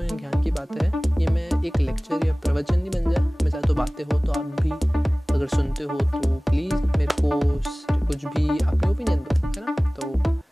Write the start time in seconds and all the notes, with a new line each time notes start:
0.09 A3, closed hi-hat
0.33 D4, kick
0.46 A1
0.56 closed hi-hat
0.69 A3
0.80 kick
0.93 D4
1.04 D2, closed hi-hat
1.17 D2
1.27 A3, kick
1.51 D2 D4, closed hi-hat
1.74 D2, kick
1.87 D1 A3
1.98 closed hi-hat
2.11 D4
2.22 kick
2.45 D2 D4, closed hi-hat
2.69 D2 F4, kick
2.93 D1, closed hi-hat
3.06 C2 E4
3.16 D4, kick
3.40 D2, closed hi-hat
3.53 D4
3.63 D2, kick
3.76 D1 D4
3.87 closed hi-hat
4.11 D4, kick
4.24 A1
4.34 D4, closed hi-hat
4.58 kick
4.71 D4
4.82 D2, closed hi-hat
4.94 D2 D4
5.05 kick
5.29 D2 D4, closed hi-hat
5.52 D2 D4, kick
5.65 D1
5.76 closed hi-hat
5.89 D4
6.00 kick
6.13 D4
6.23 D2, closed hi-hat
6.47 D2 D4, kick
6.71 D1 D4, closed hi-hat
6.83 C2
6.94 kick
7.07 D4
7.18 D2, closed hi-hat
7.31 D4
7.41 D2, kick
7.54 D1
7.65 D4, closed hi-hat
7.89 D4, kick
8.02 A1
8.12 closed hi-hat
8.25 D4
8.36 kick
8.49 D4
8.60 D2, closed hi-hat
8.72 D2
8.83 D4, kick
9.07 D2 D4, closed hi-hat
9.30 D2, kick
9.43 D1 D4
9.54 closed hi-hat
9.67 D4
9.78 kick
10.01 D4, closed hi-hat
10.14 C2
10.25 E4, kick